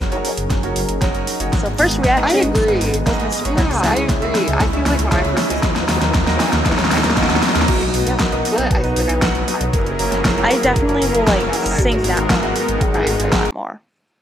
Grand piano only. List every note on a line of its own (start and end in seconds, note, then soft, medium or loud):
0.12 0.26 F#3 medium
0.12 0.26 C#4 medium
0.12 0.26 D#4 medium
0.12 0.26 F#4 medium
0.12 0.26 A#4 medium
0.12 0.26 C#5 loud
0.63 0.77 F#3 medium
0.63 0.77 C#4 medium
0.63 0.77 D#4 medium
0.63 0.77 F#4 medium
0.63 0.77 A#4 medium
0.63 0.77 C#5 medium
1.01 1.37 F#3 medium
1.01 1.37 C#4 medium
1.01 1.37 D#4 medium
1.01 1.37 F#4 medium
1.01 1.37 A#4 medium
1.01 1.37 C#5 loud
1.40 1.51 C#4 medium
1.40 1.51 D#4 medium
1.40 1.51 F#4 medium
1.40 1.51 A#4 medium
1.40 1.51 C#5 loud
1.78 2.14 G#2 medium
1.78 2.14 B3 medium
1.78 2.14 D#4 medium
1.78 2.14 G#4 medium
1.78 2.14 B4 medium
1.78 2.14 D#5 medium
2.17 2.31 G#2 medium
2.17 2.31 B3 medium
2.17 2.31 D#4 medium
2.17 2.31 G#4 medium
2.17 2.31 B4 medium
2.17 2.31 D#5 loud
2.68 2.82 G#2 medium
2.68 2.82 B3 medium
2.68 2.82 D#4 medium
2.68 2.82 G#4 medium
2.68 2.82 B4 medium
2.68 2.82 D#5 medium
3.07 3.42 G#2 loud
3.07 3.42 B3 medium
3.07 3.42 D#4 medium
3.07 3.42 G#4 medium
3.07 3.42 B4 medium
3.07 3.42 D#5 loud
3.45 3.56 B3 medium
3.45 3.56 D#4 medium
3.45 3.56 G#4 medium
3.45 3.56 B4 medium
3.45 3.56 C#5 loud
3.84 4.19 C#3 medium
3.84 4.19 C#4 medium
3.84 4.19 E4 medium
3.84 4.19 G#4 medium
3.84 4.19 C#5 medium
3.84 4.19 E5 medium
4.22 4.36 C#3 medium
4.22 4.36 C#4 medium
4.22 4.36 E4 medium
4.22 4.36 G#4 medium
4.22 4.36 C#5 medium
4.22 4.36 E5 loud
4.73 4.87 C#3 medium
4.73 4.87 C#4 medium
4.73 4.87 E4 medium
4.73 4.87 G#4 medium
4.73 4.87 C#5 medium
4.73 4.87 E5 medium
5.12 5.47 C#3 loud
5.12 5.47 C#4 medium
5.12 5.47 E4 medium
5.12 5.47 G#4 medium
5.12 5.47 C#5 medium
5.12 5.47 E5 loud
5.50 5.61 C#4 medium
5.50 5.61 E4 medium
5.50 5.61 G#4 medium
5.50 5.62 C#5 medium
5.50 5.61 D#5 loud
5.89 6.24 D#3 medium
5.89 6.24 A#3 medium
5.89 6.24 D#4 medium
5.89 6.24 F#4 medium
5.89 6.24 A#4 medium
5.89 6.24 D#5 medium
6.27 6.41 D#3 medium
6.27 6.41 A#3 medium
6.27 6.41 D#4 medium
6.27 6.41 F#4 medium
6.27 6.41 A#4 medium
6.27 6.41 D#5 loud
6.78 6.92 D#3 medium
6.78 6.92 A#3 medium
6.78 6.92 D#4 medium
6.78 6.92 F#4 medium
6.78 6.92 A#4 medium
6.78 6.92 D#5 medium
7.17 7.52 D#3 loud
7.17 7.52 A#3 medium
7.17 7.52 D#4 medium
7.17 7.52 F#4 medium
7.17 7.52 A#4 medium
7.17 7.52 D#5 loud
7.55 7.67 A#3 medium
7.55 7.67 D#4 medium
7.55 7.67 F#4 medium
7.55 7.67 A#4 medium
7.55 7.67 C#5 loud
7.94 8.29 B2 medium
7.94 8.29 B3 medium
7.94 8.29 D#4 medium
7.94 8.29 F#4 medium
7.94 8.29 B4 medium
7.94 8.29 D#5 medium
8.32 8.46 B2 medium
8.32 8.46 B3 medium
8.32 8.46 D#4 medium
8.32 8.46 F#4 medium
8.32 8.46 B4 medium
8.32 8.46 D#5 loud
8.84 8.97 B2 medium
8.84 8.97 B3 medium
8.84 8.97 D#4 medium
8.84 8.97 F#4 medium
8.84 8.97 B4 medium
8.84 8.97 D#5 medium
9.22 9.44 B2 loud
9.22 9.44 B3 medium
9.22 9.44 D#4 medium
9.22 9.44 F#4 medium
9.22 9.44 B4 medium
9.22 9.44 F#5 loud
9.48 9.61 B3 medium
9.48 9.61 D#4 medium
9.48 9.61 F#4 medium
9.48 9.61 B4 medium
9.48 9.61 D#5 medium
9.99 10.34 A#3 medium
9.99 10.34 C#4 medium
9.99 10.34 E4 medium
9.99 10.34 F#4 medium
9.99 10.34 A#4 medium
10.38 10.51 A#3 medium
10.38 10.51 C#4 medium
10.38 10.51 E4 medium
10.38 10.51 F#4 medium
10.38 10.51 A#4 loud
10.89 11.02 A#3 medium
10.89 11.03 C#4 medium
10.89 11.02 E4 medium
10.89 11.03 F#4 medium
10.89 11.03 A#4 medium
11.27 11.49 A#3 medium
11.27 11.49 C#4 medium
11.27 11.49 E4 medium
11.27 11.49 F#4 medium
11.27 11.49 C#5 loud
11.53 11.67 A#3 medium
11.53 11.67 C#4 medium
11.53 11.67 E4 medium
11.53 11.67 F#4 medium
11.53 11.67 A#4 medium
12.04 12.40 G#2 medium
12.04 12.40 G#3 medium
12.04 12.40 B3 medium
12.04 12.40 D#4 medium
12.04 12.40 F#4 medium
12.04 12.40 G#4 medium
12.43 12.56 G#2 medium
12.43 12.56 G#3 medium
12.43 12.56 B3 medium
12.43 12.56 D#4 medium
12.43 12.56 F#4 medium
12.43 12.56 G#4 loud
12.94 13.08 G#2 medium
12.94 13.08 G#3 medium
12.94 13.08 B3 medium
12.94 13.08 D#4 medium
12.94 13.08 F#4 medium
12.94 13.08 G#4 medium
13.32 13.51 G#2 medium
13.32 13.51 G#3 medium
13.32 13.51 B3 medium
13.32 13.51 D#4 medium
13.32 13.51 F#4 medium
13.32 13.51 A#4 loud